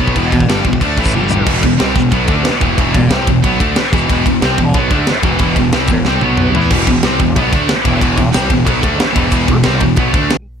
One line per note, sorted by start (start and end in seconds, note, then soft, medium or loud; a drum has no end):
0.00 0.15 B1 loud
0.00 0.15 B2 medium
0.00 0.16 F#3 loud
0.00 0.16 B3 loud
0.08 kick medium
0.16 0.32 E1 loud
0.16 0.32 E2 medium
0.16 0.32 B2 medium
0.16 0.32 E3 loud
0.16 kick medium
0.16 crash medium
0.32 0.47 E1 medium
0.32 0.46 E2 medium
0.32 0.46 B2 medium
0.32 kick medium
0.32 crash medium
0.40 kick medium
0.48 0.64 G1 medium
0.48 0.65 G2 loud
0.48 0.65 D3 loud
0.48 0.65 G3 loud
0.48 snare loud
0.48 crash medium
0.65 0.80 E1 medium
0.65 0.79 E2 medium
0.65 0.79 B2 medium
0.65 kick medium
0.65 crash medium
0.73 kick medium
0.81 0.96 D2 loud
0.81 0.97 D3 medium
0.81 0.98 A3 loud
0.81 0.98 D4 loud
0.81 kick medium
0.81 crash medium
0.97 1.13 A1 loud
0.97 1.14 A2 medium
0.97 1.14 E3 medium
0.97 1.15 A3 loud
0.97 kick medium
0.97 crash medium
1.06 kick medium
1.13 1.44 G1 medium
1.13 1.47 G2 medium
1.13 1.47 D3 medium
1.13 1.47 G3 medium
1.13 high tom medium
1.30 floor tom medium
1.47 1.62 E1 loud
1.47 1.62 E2 medium
1.47 1.63 B2 loud
1.47 1.63 E3 loud
1.47 kick loud
1.47 crash loud
1.63 1.79 E1 medium
1.63 1.77 E2 medium
1.63 1.77 B2 medium
1.63 kick loud
1.63 ride medium
1.79 1.95 C2 medium
1.79 1.95 C3 loud
1.79 1.96 G3 loud
1.79 1.96 C4 loud
1.79 snare loud
1.79 ride loud
1.96 2.11 E1 medium
1.96 2.10 E2 medium
1.96 2.10 B2 medium
1.96 kick medium
1.96 ride medium
2.12 2.27 B1 loud
2.12 2.29 B2 loud
2.12 2.29 F#3 loud
2.12 2.29 B3 loud
2.12 kick medium
2.12 ride medium
2.28 2.44 D2 loud
2.28 2.45 D3 medium
2.28 2.45 A3 medium
2.28 2.46 D4 medium
2.28 kick loud
2.28 ride medium
2.45 snare loud
2.45 ride loud
2.61 2.77 E1 loud
2.61 2.77 E2 loud
2.61 2.78 B2 loud
2.61 2.78 E3 loud
2.61 kick loud
2.61 ride medium
2.78 2.93 E1 loud
2.78 2.94 E2 medium
2.78 2.95 B2 loud
2.78 2.95 E3 loud
2.78 kick loud
2.78 ride loud
2.94 3.09 E1 medium
2.94 3.09 E2 medium
2.94 3.09 B2 medium
2.94 kick medium
2.94 ride medium
3.10 3.26 C2 loud
3.10 3.28 C3 medium
3.10 3.28 G3 loud
3.10 3.28 C4 loud
3.10 snare loud
3.10 ride medium
3.27 3.43 E1 medium
3.27 3.41 E2 medium
3.27 3.41 B2 medium
3.27 kick medium
3.27 ride medium
3.44 3.59 B1 loud
3.44 3.60 B2 loud
3.44 3.60 F#3 loud
3.44 3.61 B3 loud
3.44 kick loud
3.44 ride loud
3.60 3.76 D2 loud
3.60 3.76 D3 loud
3.60 3.76 A3 loud
3.60 3.76 D4 loud
3.60 kick loud
3.60 ride medium
3.76 snare loud
3.76 ride loud
3.93 4.08 E1 loud
3.93 4.09 E2 medium
3.93 4.09 B2 loud
3.93 4.09 E3 loud
3.93 kick loud
3.93 ride medium
4.09 4.24 E1 loud
4.09 4.25 E2 loud
4.09 4.26 B2 loud
4.09 4.26 E3 loud
4.09 kick loud
4.09 ride loud
4.26 4.41 E1 medium
4.26 4.40 E2 medium
4.26 4.40 B2 medium
4.26 kick loud
4.26 ride medium
4.42 4.57 C2 loud
4.42 4.58 C3 loud
4.42 4.58 G3 loud
4.42 4.59 C4 loud
4.42 snare loud
4.42 ride loud
4.58 4.73 E1 medium
4.58 4.72 E2 medium
4.58 4.72 B2 medium
4.58 kick medium
4.58 ride medium
4.74 4.89 B1 medium
4.74 4.91 B2 loud
4.74 4.91 F#3 loud
4.74 4.91 B3 loud
4.74 kick loud
4.74 ride medium
4.91 5.06 D2 loud
4.91 5.07 D3 loud
4.91 5.07 A3 medium
4.91 5.08 D4 loud
4.91 kick loud
4.91 ride medium
5.07 snare loud
5.07 ride loud
5.23 5.39 E1 loud
5.23 5.39 E2 medium
5.23 5.39 B2 loud
5.23 5.40 E3 loud
5.23 kick loud
5.23 ride medium
5.39 5.55 E1 loud
5.39 5.56 E2 loud
5.39 5.56 B2 medium
5.39 5.56 E3 loud
5.39 kick loud
5.39 ride loud
5.56 5.72 E1 medium
5.56 5.70 E2 medium
5.56 5.70 B2 medium
5.56 kick loud
5.56 ride medium
5.72 5.88 C2 medium
5.72 5.89 C3 loud
5.72 5.89 G3 loud
5.72 5.90 C4 loud
5.72 snare loud
5.72 ride medium
5.87 6.04 E1 medium
5.87 6.02 E2 medium
5.87 6.03 B2 medium
5.87 kick medium
5.87 ride medium
6.05 6.21 C2 loud
6.05 6.22 C3 medium
6.05 6.22 G3 loud
6.05 6.22 C4 loud
6.05 snare medium
6.21 6.52 B1 loud
6.21 6.54 B2 medium
6.21 6.54 F#3 medium
6.21 6.54 B3 medium
6.21 high tom medium
6.37 mid tom medium
6.54 6.70 E2 loud
6.54 6.70 E3 loud
6.54 6.71 B3 loud
6.54 6.71 E4 loud
6.54 floor tom loud
6.70 6.86 E1 loud
6.70 6.86 E2 medium
6.70 6.86 B2 loud
6.70 6.87 E3 loud
6.70 kick loud
6.70 crash loud
6.87 7.03 E1 medium
6.87 7.00 E2 medium
6.87 7.00 B2 medium
6.87 kick loud
6.87 ride medium
7.03 7.19 C2 loud
7.03 7.20 C3 loud
7.03 7.20 G3 loud
7.03 7.20 C4 loud
7.03 snare loud
7.03 ride loud
7.19 7.35 E1 medium
7.19 7.33 E2 medium
7.19 7.33 B2 medium
7.19 kick medium
7.19 ride medium
7.36 7.52 B1 loud
7.36 7.52 B2 loud
7.36 7.53 F#3 loud
7.36 7.53 B3 loud
7.36 kick loud
7.36 ride loud
7.52 7.68 D2 loud
7.52 7.69 D3 medium
7.52 7.69 A3 loud
7.52 7.69 D4 loud
7.52 kick loud
7.52 ride medium
7.69 snare loud
7.69 ride loud
7.84 8.01 E1 loud
7.84 7.99 E2 loud
7.84 8.00 B2 loud
7.84 8.00 E3 loud
7.84 kick loud
7.84 ride medium
8.00 8.17 E1 loud
8.00 8.16 E2 medium
8.00 8.16 B2 loud
8.00 8.18 E3 loud
8.00 kick loud
8.00 ride loud
8.17 8.33 E1 medium
8.17 8.31 E2 medium
8.17 8.31 B2 medium
8.17 kick loud
8.17 ride medium
8.34 8.49 C2 loud
8.34 8.51 C3 loud
8.34 8.51 G3 loud
8.34 8.51 C4 loud
8.34 snare loud
8.34 ride loud
8.50 8.66 E1 medium
8.50 8.64 E2 medium
8.50 8.64 B2 medium
8.50 kick loud
8.50 ride medium
8.67 8.82 B1 medium
8.67 8.83 B2 loud
8.67 8.83 F#3 loud
8.67 8.84 B3 loud
8.67 kick loud
8.67 ride loud
8.83 8.99 D2 loud
8.83 8.99 D3 medium
8.83 8.99 A3 loud
8.83 9.00 D4 loud
8.83 kick loud
8.83 ride medium
9.00 snare loud
9.00 ride loud
9.15 9.31 E1 loud
9.15 9.30 E2 loud
9.15 9.31 B2 loud
9.15 9.31 E3 loud
9.15 kick loud
9.15 ride medium
9.31 9.48 E1 loud
9.31 9.48 E2 loud
9.31 9.48 B2 loud
9.31 9.49 E3 loud
9.31 kick loud
9.31 ride loud
9.48 9.64 E1 medium
9.48 9.63 E2 medium
9.48 9.63 B2 medium
9.48 kick loud
9.48 ride medium
9.63 9.81 C2 medium
9.63 9.82 C3 loud
9.63 9.82 G3 loud
9.63 9.82 C4 loud
9.63 snare loud
9.63 ride loud
9.80 9.96 E1 medium
9.80 9.96 E2 medium
9.80 9.96 B2 medium
9.80 kick medium
9.80 ride medium
9.96 10.13 B1 medium
9.96 10.15 B2 loud
9.96 10.15 F#3 loud
9.96 10.15 B3 loud
9.96 kick loud
9.96 ride loud
10.13 10.29 D2 loud
10.13 10.31 D3 loud
10.13 10.31 A3 loud
10.13 10.32 D4 medium
10.13 kick loud
10.13 ride medium
10.30 snare loud
10.30 ride loud